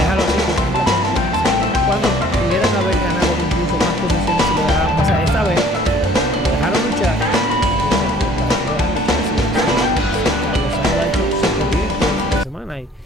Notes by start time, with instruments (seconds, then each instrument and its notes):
Already playing: clean electric guitar G2 D3 G4, steel-string acoustic guitar A2
0.00 upright bass D2
0.15 upright piano D5 G5 B5, snare
0.27 upright bass D2, clean electric guitar G2 E3, steel-string acoustic guitar B2, upright piano D5 G5 B5, snare
0.38 snare
0.43 upright piano D5 G5 B5
0.48 snare
0.56 upright bass C2, steel-string acoustic guitar C3, clean electric guitar C3 G3, upright piano E5 G5 C6, kick, ride
0.73 upright piano E5 G5 C6, clean electric guitar A5, ride
0.86 upright bass G2, clean electric guitar C3 G3 B5, steel-string acoustic guitar E3 G3 C4 E4, upright piano E5 G5 C6, snare, ride
1.03 steel-string acoustic guitar C4 E4, upright piano E5 G5 C6, clean electric guitar A5, snare, ride
1.15 upright bass E2, steel-string acoustic guitar G2, clean electric guitar C3 G3 G5, upright piano E5 G5 C6, kick, ride
1.32 upright bass E2, upright piano E5 G5 C6, clean electric guitar A5, ride
1.45 upright bass A1, clean electric guitar C3 A3 G5, steel-string acoustic guitar E3 G3 C4 E4, upright piano E5 G5 C6, snare, ride
1.62 steel-string acoustic guitar C4 E4, clean electric guitar E5, upright piano E5 G5 C6, ride
1.73 upright bass C2, clean electric guitar C3 G3 G5, steel-string acoustic guitar C3, upright piano E5 G5 C6, kick, ride
1.91 clean electric guitar E5, upright piano E5 G5 C6, ride
2.02 upright bass C2, clean electric guitar C3 G3 D5, steel-string acoustic guitar E3 G3 C4 E4, upright piano E5 G5 C6, snare, ride
2.19 upright bass E2, steel-string acoustic guitar C4 E4, upright piano E5 G5 C6, clean electric guitar E5, ride
2.32 upright bass G2, steel-string acoustic guitar B2, clean electric guitar C3 G3 D5, upright piano E5 G5 C6, kick, ride
2.49 clean electric guitar C#5, upright piano E5 G5 C6, ride
2.61 upright bass G2, steel-string acoustic guitar A2, clean electric guitar C3 A3 C5, upright piano E5 G5 C6, snare, ride
2.79 clean electric guitar B4, upright piano E5 G5 C6, ride
2.91 upright bass G1, steel-string acoustic guitar G2, clean electric guitar G2 D3, upright piano D5 G5 B5, kick, ride
3.09 upright piano D5 G5 B5, ride
3.20 upright bass D2, clean electric guitar G2 D3, steel-string acoustic guitar D3 G3 B3 G4, upright piano D5 G5 B5, snare, ride
3.37 steel-string acoustic guitar B3 G4, upright piano D5 G5 B5, ride
3.51 upright bass B1, clean electric guitar G2 D3, steel-string acoustic guitar D3, upright piano D5 G5 B5, kick, ride
3.68 upright bass B1, upright piano D5 G5 B5, ride
3.79 upright bass E1, clean electric guitar G2 E3, steel-string acoustic guitar D3 G3 B3 G4, upright piano D5 G5 B5, snare, ride
3.97 upright piano D5 G5 B5, ride
4.08 upright bass G1, steel-string acoustic guitar G2, clean electric guitar G2 D3, upright piano D5 G5 A5, kick, ride
4.26 upright piano D5 G5 B5, clean electric guitar A5, ride
4.38 upright bass G1, clean electric guitar G2 D3 B5, steel-string acoustic guitar D3 G3 B3 G4, upright piano D5 G5 D6, snare, ride
4.55 upright bass B1, steel-string acoustic guitar B3 G4, upright piano D5 G5 B5, clean electric guitar A5, snare, ride
4.67 upright bass D2, clean electric guitar G2 D3 G5, steel-string acoustic guitar D3, upright piano D5, kick, snare
4.86 upright piano D5 G5 B5, clean electric guitar A5, high tom
4.97 upright bass D2, clean electric guitar G2 E3 G5, steel-string acoustic guitar D3 G3 B3 G4, upright piano D5 G5 B5, mid tom
5.08 mid tom
5.14 steel-string acoustic guitar B3 G4, upright piano D5 G5 B5, clean electric guitar E5
5.26 upright bass D2, steel-string acoustic guitar D3, clean electric guitar D3 A3 F5, upright piano D5 F#5 A5, kick, ride
5.43 upright piano D5 F#5 A5, clean electric guitar E5, ride
5.55 upright bass A2, steel-string acoustic guitar D3 A3 D4 F#4, clean electric guitar D3 A3 D5, upright piano D5 F#5 A5, snare, ride
5.74 upright piano D5 F#5 B5, clean electric guitar E5, snare, ride
5.85 upright bass F#2, steel-string acoustic guitar A2, clean electric guitar D3 A3 D5, upright piano D5 F#5 A5, kick, ride
6.02 upright bass F#2, clean electric guitar C5, upright piano D5 F#5 A5, ride
6.14 upright bass C2, steel-string acoustic guitar D3 A3 D4 F#4, clean electric guitar D3 B3 C5, upright piano D5 F#5 A5, snare, ride
6.32 steel-string acoustic guitar D4 F#4, upright piano D5 F#5 A5, clean electric guitar D5, ride
6.44 upright bass D2, steel-string acoustic guitar D3, clean electric guitar D3 A3, upright piano D5 F#5 A5, kick, ride
6.61 upright piano D5 F#5 A5, ride
6.73 upright bass D2, steel-string acoustic guitar D3 A3 D4 F#4, clean electric guitar D3 A3, upright piano D5 F#5 A5, snare, ride
6.91 upright bass F#2, steel-string acoustic guitar D4 F#4, upright piano D5 F#5 A5, ride
7.03 steel-string acoustic guitar A2, upright bass A2, clean electric guitar D3 A3, upright piano D5 F#5 A5, kick, ride
7.20 clean electric guitar C5 A5, upright piano D5 F#5 B5, ride
7.32 upright bass A2, steel-string acoustic guitar D3 A3 D4 F#4, clean electric guitar D3 B3 D5 B5, upright piano D5 F#5 A5, snare, ride
7.49 steel-string acoustic guitar D4 F#4, upright piano D5 F#5 A5, clean electric guitar B5, ride
7.61 upright bass G1, clean electric guitar G2 D3, steel-string acoustic guitar G2, upright piano D5 G5 B5, kick, ride
7.79 upright piano D5 G5 B5, ride
7.90 upright bass D2, clean electric guitar G2 D3, steel-string acoustic guitar D3 G3 B3 G4, upright piano D5 G5 B5, snare, ride
8.07 steel-string acoustic guitar B3 G4, upright piano D5 G5 B5, ride
8.20 upright bass B1, clean electric guitar G2 D3, steel-string acoustic guitar B2, upright piano D5 G5 B5, kick, ride
8.36 upright bass B1, upright piano D5 G5 B5, ride
8.49 upright bass E1, clean electric guitar G2 E3, steel-string acoustic guitar C3, upright piano D5 G5 B5, snare, ride
8.66 upright piano D5 G5 D6, ride
8.78 upright bass D2, steel-string acoustic guitar D3, clean electric guitar D3 A3, upright piano D5 F#5 A5, kick, ride
8.95 upright piano D5 F#5 A5, ride
9.08 upright bass D2, steel-string acoustic guitar D3 A3 D4 F#4, clean electric guitar D3 A3, upright piano D5 F#5 A5, snare, ride
9.25 upright bass F#2, steel-string acoustic guitar D4 F#4, upright piano D5 F#5 A5, ride
9.36 upright bass A2, steel-string acoustic guitar A2, clean electric guitar D3 A3, upright piano D5 F#5 A5, kick, snare
9.53 clean electric guitar C5 A5, upright piano D5 F#5 A5
9.57 snare
9.66 upright bass F#1, steel-string acoustic guitar D3 A3 D4 F#4, clean electric guitar D3 B3 D5 B5, upright piano D5 F#5 B5, snare
9.77 snare
9.82 upright piano D5 F#5 A5, clean electric guitar G5
9.95 upright bass G1, clean electric guitar G2 D3 B4, steel-string acoustic guitar G2, upright piano D5 G5 B5, kick, crash
10.12 clean electric guitar A4, upright piano D5 G5 B5, ride
10.25 upright bass D2, clean electric guitar G2 D3 B4, steel-string acoustic guitar D3 G3 B3 G4, upright piano D5 G5 B5, snare, ride
10.41 steel-string acoustic guitar B3 G4, clean electric guitar B4, upright piano D5 G5 B5, ride
10.53 upright bass B1, clean electric guitar G2 D3 D5, steel-string acoustic guitar D3, upright piano D5 G5 B5, kick, ride
10.72 upright bass B1, upright piano D5 G5 B5, clean electric guitar E5, ride
10.83 upright bass E1, clean electric guitar G2 E3, steel-string acoustic guitar D3 G3 B3 G4, upright piano D5 G5 B5, kick, snare, ride
10.93 clean electric guitar D5
11.01 steel-string acoustic guitar B3 G4, upright piano D5 G5 B5, ride
11.13 upright bass G1, steel-string acoustic guitar G2, clean electric guitar G2 D3 G4, upright piano D5 G5 B5, kick, ride
11.31 upright piano D5 G5 B5, ride
11.42 upright bass G1, clean electric guitar G2 D3, steel-string acoustic guitar D3 G3 B3 G4, upright piano G5, snare, ride
11.59 upright bass B1, steel-string acoustic guitar B3 G4, upright piano D5 G5 B5, ride
11.71 upright bass D2, clean electric guitar G2 D3, steel-string acoustic guitar D3, upright piano D5 G5 B5, kick, ride
11.89 upright piano D5 G5 B5, ride
11.99 upright bass D2, clean electric guitar G2 E3, steel-string acoustic guitar D3 G3 B3 G4, upright piano D5 G5 B5, kick, snare, ride
12.18 steel-string acoustic guitar B3 G4, upright piano D5 G5 B5, ride
12.30 upright bass G1, steel-string acoustic guitar G2, clean electric guitar G2 D3 B4, upright piano D5 G5 B5, kick, ride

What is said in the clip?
déjalo así, dejemos las posiciones así. Cuando pudieran haber ganado incluso más posiciones si lo dejaran pasar. Esta vez lo dejaron luchar y yo decía, pero ¿para qué lo dejan luchar si, si, si Carlos Sainz lo ha hecho súper bien todo el fin de semana y